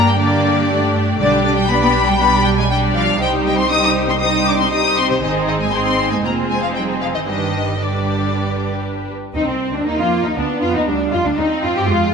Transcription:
Already playing: double bass section G2, viola section A#3 D4, violin section G4 D5
0.06 cello section G3, violin section G5
0.18 cello section D3, viola section A#3 D4, violin section G4 D5
0.70 viola section A3
1.19 double bass section B1, cello section D3, viola section G3 D4, violin section G4 D5
1.44 cello section D3, violin section D5
1.57 cello section G3, violin section G5
1.69 viola section G3 D4, cello section B3, violin section G4 D5 B5
1.82 cello section B3, violin section B5
2.07 cello section G3, violin section G5
2.19 viola section G3 D4, cello section B3, violin section G4 D5 B5
2.45 cello section G3, violin section G5
2.57 cello section G#3, violin section G#5
2.70 cello section G3, viola section G3 D4, violin section G4 D5 G5
2.94 cello section F3, violin section F5
3.19 double bass section C2, cello section G3, viola section G3 D#4, violin section G4 C5 G5
3.45 cello section G3, violin section G5
3.58 cello section C4, violin section C6
3.70 viola section G3 D#4, cello section D#4, violin section G4 C5 D#6
3.83 cello section D#4, violin section D#6
4.08 cello section C4, violin section C6
4.20 viola section G3 D#4, cello section D#4, violin section G4 C5 D#6
4.46 cello section D4, violin section D6
4.58 cello section C4, violin section C6
4.71 viola section G3 D#4, cello section D#4, violin section G4 C5 D#6
4.97 cello section C4, violin section C6
5.10 cello section C3, violin section C5
5.21 double bass section G#1, cello section D#3, viola section C4 D#4, violin section G#4 C5 D#5
5.48 cello section D#3, violin section D#5
5.60 cello section G#3, violin section G#5
5.72 viola section C4 D#4, cello section C4, violin section G#4 C5 C6
5.85 cello section C4, violin section C6
6.11 cello section G#3, violin section G#5
6.24 double bass section F1, cello section A#3, viola section C4 F4, violin section G#4 C5 A#5
6.50 cello section G#3, violin section G#5
6.62 cello section F3, violin section F5
6.75 cello section G3, viola section D#4, violin section G5
7.01 cello section F3, violin section F5
7.15 cello section D#3, violin section D#5
7.27 double bass section G1, cello section D#3, viola section G3 D4, violin section G4 B4 D#5
7.80 cello section D3, viola section G3 D4, violin section G4 B4 D5
9.34 double bass section D#2, viola section C4, violin section D#4, cello section D#4
9.47 double bass section C2, violin section C4, cello section C4
9.73 double bass section D2, violin section D4, cello section D4
9.85 double bass section D#2, viola section A#3, violin section D#4, cello section D#4
9.98 double bass section F2, violin section F4, cello section F4
10.23 double bass section D#2, violin section D#4, cello section D#4
10.36 double bass section D2, viola section B3, violin section D4, cello section D4
10.62 double bass section F2, violin section F4, cello section F4
10.74 double bass section D#2, violin section D#4, cello section D#4
10.87 double bass section D2, viola section G3, violin section D4, cello section D4
11.12 double bass section F2, cello section F4, violin section F4
11.25 double bass section D2, violin section D4, cello section D4
11.37 double bass section D#2, viola section C4, violin section D#4, cello section D#4
11.63 double bass section F2, violin section F4, cello section F4
11.76 double bass section G2, violin section G4, cello section G4
11.88 double bass section F2, viola section G#3, violin section F4, cello section F4

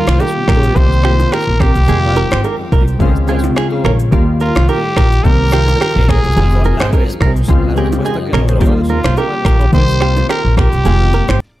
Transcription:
Already playing: synth keys D#3 G3 A#3 F4, trumpet F4
0.07 upright bass C2, clean electric guitar C5, finger snap, cross-stick, low bongo, shaker
0.20 trumpet G4, clean electric guitar A#4, high bongo, shaker
0.48 upright bass A#1, clean electric guitar A#4, finger snap, kick, cross-stick, low bongo, shaker
0.63 shaker
0.75 upright bass C2, synth keys D#3 A#3 C4 G4, trumpet C5, kick, low conga, shaker
1.03 synth keys D#3 A#3 C4 F4, clean electric guitar G4, finger snap, cross-stick, shaker
1.20 low bongo, shaker
1.32 clean electric guitar G4, trumpet A#4, finger snap, cross-stick, high bongo, shaker
1.47 upright bass A#1
1.60 trumpet G4, clean electric guitar A#4, finger snap, kick, cross-stick, high bongo, low conga, shaker
1.75 upright bass C2, shaker
1.87 upright bass F1, synth keys D#3 G#3 C4 F4, clean electric guitar G#4, low conga, shaker
2.16 clean electric guitar A#4, low bongo, shaker
2.31 upright bass G#1, clean electric guitar C5, finger snap, cross-stick, low bongo, shaker
2.44 clean electric guitar A#4, high bongo, shaker
2.72 upright bass C2, clean electric guitar A#4, kick, low bongo, shaker
2.88 shaker
2.99 upright bass C#2, synth keys C#3 G#3 C4 F4, kick, low conga, shaker
3.27 synth keys C#3 G#3 C4 F4 G5, clean electric guitar G#4, shaker
3.44 low bongo, shaker
3.56 clean electric guitar G#4, synth keys F5, finger snap, cross-stick, high bongo, shaker
3.72 synth keys F5
3.84 upright bass A#1, clean electric guitar A#4, synth keys C#5, finger snap, cross-stick, high bongo, low conga, shaker
4.00 shaker
4.11 upright bass D#2, synth keys D#3 G3 A#3 F4, clean electric guitar G4, kick, low conga, shaker
4.40 trumpet F4, clean electric guitar A#4, low bongo, shaker
4.55 upright bass C2, clean electric guitar C5, finger snap, cross-stick, low bongo, shaker
4.68 trumpet G4, clean electric guitar A#4, high bongo, shaker
4.96 upright bass A#1, clean electric guitar A#4, finger snap, kick, cross-stick, low bongo, shaker
5.12 shaker
5.23 upright bass C2, synth keys D#3 A#3 C4 G4, trumpet A#4, kick, low conga, shaker
5.51 synth keys D#3 A#3 C4 F4, clean electric guitar G4, finger snap, cross-stick, shaker
5.68 low bongo, shaker
5.81 clean electric guitar G4, finger snap, cross-stick, high bongo, shaker
5.96 upright bass A#1
6.09 trumpet G#4, clean electric guitar A#4, finger snap, kick, cross-stick, high bongo, low conga, shaker
6.24 upright bass C2, shaker
6.36 upright bass F1, synth keys D#3 G3 C4 F4, clean electric guitar G#4, low conga, shaker
6.43 synth keys G#3
6.64 clean electric guitar A#4, low bongo, shaker
6.80 upright bass G#1, clean electric guitar C5, finger snap, cross-stick, low bongo, shaker
6.93 clean electric guitar A#4, kick, high bongo, shaker
7.21 upright bass C2, clean electric guitar A#4, finger snap, kick, cross-stick, low bongo, shaker
7.36 shaker
7.48 upright bass C#2, synth keys C#3 G#3 C4 F4, kick, low conga, shaker
7.76 synth keys C#3 G#3 C4 G4, clean electric guitar G#4, shaker
7.92 low bongo, shaker
8.05 clean electric guitar G#4, synth keys C5 D#5, high bongo, shaker
8.33 upright bass A#1, synth keys A#4 C#5, clean electric guitar A#4, finger snap, cross-stick, high bongo, low conga, shaker
8.48 synth keys G#4 C5, shaker
8.60 upright bass D#2, synth keys D#3 G3 A#3 F4, clean electric guitar G4, kick, low conga, shaker
8.88 trumpet F4, clean electric guitar A#4, low bongo, shaker
9.04 upright bass C2, clean electric guitar C5, finger snap, cross-stick, low bongo, shaker
9.17 trumpet G4, clean electric guitar A#4, high bongo, shaker
9.45 upright bass A#1, clean electric guitar A#4, finger snap, kick, cross-stick, low bongo, shaker
9.60 shaker
9.72 upright bass C2, synth keys D#3 A#3 C4 G4, trumpet C5, kick, low conga, shaker
10.00 synth keys D#3 A#3 C4 F4, clean electric guitar G4, finger snap, cross-stick, shaker
10.17 low bongo, shaker
10.29 clean electric guitar G4, trumpet A#4, finger snap, cross-stick, high bongo, shaker
10.45 upright bass A#1
10.57 trumpet G4, clean electric guitar A#4, finger snap, kick, cross-stick, high bongo, low conga, shaker
10.72 upright bass C2, shaker
10.84 upright bass F1, synth keys D#3 G#3 C4 F4, clean electric guitar G#4, low conga, shaker
11.13 clean electric guitar A#4, low bongo, shaker
11.28 upright bass G#1, clean electric guitar C5, finger snap, cross-stick, low bongo, shaker

